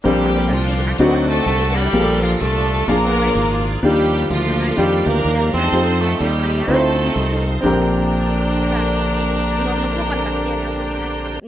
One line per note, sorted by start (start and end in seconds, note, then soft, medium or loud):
0.04 0.52 A#1 medium
0.04 0.76 A#2 medium
0.04 0.97 D3 medium
0.04 0.32 G3 medium
0.04 0.55 A#3 medium
0.04 0.97 A#3 soft
0.04 0.97 C4 soft
0.04 0.55 C4 medium
0.04 0.52 C4 medium
0.04 0.52 D4 medium
0.04 0.56 D4 medium
0.04 0.97 G4 medium
0.04 0.56 G4 medium
0.04 0.49 G4 medium
0.34 0.55 G3 medium
0.52 0.92 C2 medium
0.52 0.99 F3 medium
0.52 0.97 C4 soft
0.52 0.97 D4 medium
0.52 1.00 F4 medium
0.98 1.39 D2 medium
0.98 1.91 D3 soft
0.98 1.71 D3 medium
0.98 1.29 F#3 medium
0.98 1.90 A3 medium
0.98 1.91 C4 soft
0.98 1.50 C4 medium
0.98 1.27 C4 medium
0.98 1.50 D4 medium
0.98 1.50 D#4 medium
0.98 1.91 F#4 medium
0.98 1.51 F#4 medium
0.98 1.27 F#4 medium
0.98 1.91 D5 medium
1.28 1.46 A3 medium
1.28 1.90 C4 medium
1.28 1.90 F#4 medium
1.28 1.72 A4 medium
1.46 1.86 C2 medium
1.46 1.77 A3 medium
1.75 2.24 G3 medium
1.75 2.41 D4 medium
1.75 2.22 G4 medium
1.93 2.33 A#1 medium
1.93 2.65 A#2 soft
1.93 2.86 G3 medium
1.93 2.44 A#3 medium
1.93 2.86 D4 medium
1.93 2.44 F4 medium
1.93 2.86 F4 soft
1.93 2.45 G4 medium
1.93 2.01 G#4 medium
1.93 2.86 A4 medium
2.00 2.48 A4 medium
2.22 2.43 F3 medium
2.22 2.40 F4 medium
2.41 2.81 C2 medium
2.41 2.90 A3 medium
2.41 2.85 D4 medium
2.41 2.85 F4 medium
2.41 2.88 A4 medium
2.87 3.28 A#1 medium
2.87 3.60 A#2 medium
2.87 3.80 F3 medium
2.87 3.80 A#3 soft
2.87 3.39 A#3 medium
2.87 3.64 A#3 medium
2.87 3.80 D4 medium
2.87 3.39 D4 medium
2.87 3.79 D4 medium
2.87 3.39 F4 medium
2.87 3.79 F4 medium
2.87 3.80 G#4 medium
2.87 3.40 G#4 medium
2.87 3.63 A#4 medium
3.35 3.75 G#1 medium
3.81 4.23 D#2 medium
3.81 4.55 D#3 medium
3.81 5.68 F3 medium
3.81 5.68 G3 soft
3.81 4.32 G3 medium
3.81 4.34 A#3 medium
3.81 4.30 A#3 medium
3.81 5.69 D4 medium
3.81 4.34 D4 medium
3.81 4.30 D4 medium
3.81 5.68 F4 medium
3.81 4.34 F4 medium
3.81 4.27 G4 medium
3.81 4.34 G4 medium
4.30 4.70 D2 medium
4.30 4.78 F3 medium
4.30 4.77 A#3 medium
4.30 4.77 D4 soft
4.30 4.78 F4 medium
4.77 5.02 F2 medium
4.77 5.29 D#3 medium
4.77 5.08 G3 medium
4.77 5.69 A#3 medium
4.77 5.28 D4 medium
4.77 5.05 D4 medium
4.77 5.29 F4 medium
4.77 5.29 G4 medium
4.77 5.04 G4 medium
5.05 5.22 D2 medium
5.05 5.53 A#3 medium
5.05 5.69 D4 medium
5.05 5.68 G4 medium
5.05 5.53 A#4 medium
5.25 5.49 D#2 medium
5.53 5.70 E2 medium
5.53 6.03 C4 medium
5.53 6.20 D#4 medium
5.53 6.01 A4 medium
5.53 6.01 C5 loud
5.72 6.13 F2 medium
5.72 7.60 A3 soft
5.72 6.24 C4 medium
5.72 7.60 C4 soft
5.72 6.24 D#4 medium
5.72 7.60 D#4 medium
5.72 7.60 F4 medium
5.72 6.24 F4 medium
5.72 5.80 G4 medium
5.79 6.27 A4 medium
6.01 6.19 A3 medium
6.01 6.21 A4 medium
6.20 6.61 D#2 medium
6.20 6.70 G3 medium
6.20 6.67 C4 medium
6.20 6.67 D#4 medium
6.20 6.68 G4 medium
6.67 7.08 D2 medium
6.67 7.45 A3 medium
6.67 7.19 C4 medium
6.67 7.60 C4 medium
6.67 7.19 D#4 medium
6.67 7.60 D#4 medium
6.67 7.20 F4 medium
6.67 7.40 A4 medium
6.67 6.75 B4 medium
6.74 7.23 C5 medium
7.16 7.56 C2 medium
7.61 11.40 A#1 medium
7.61 11.40 D3 medium
7.61 11.40 A#3 medium
7.61 11.40 C4 medium
7.61 11.40 D4 medium
7.61 11.40 G4 medium
7.61 11.40 A#4 medium
7.66 11.40 A#4 medium